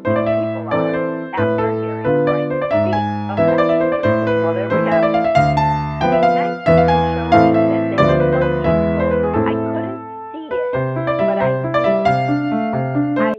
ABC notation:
X:1
M:6/8
L:1/16
Q:3/8=90
K:Am
V:1 name="Grand piano"
c d e4 d2 c4 | B2 A4 B2 d2 c d | e2 ^g4 e c d e c d | c2 B4 c2 e d f e |
f2 a4 g e f4 | e f ^g4 f2 e4 | d c B c B2 e3 c B ^G | A8- A2 B2 |
[K:C] c3 d e2 c3 d e2 | f8- f2 c2 |]
V:2 name="Grand piano"
A,,6 [E,CA]6 | A,,6 [D,B,F]6 | ^G,,6 [E,B,E]6 | A,,6 [E,A,E]6 |
D,,6 [F,B,B]6 | [E,,E,B,B]6 [A,,E,CA]6 | [D,,F,B,F]6 [E,,^G,B,E]6 | [A,,CE]6 z6 |
[K:C] C,2 E2 G,2 C,2 E2 G,2 | C,2 D2 A,2 C,2 D2 A,2 |]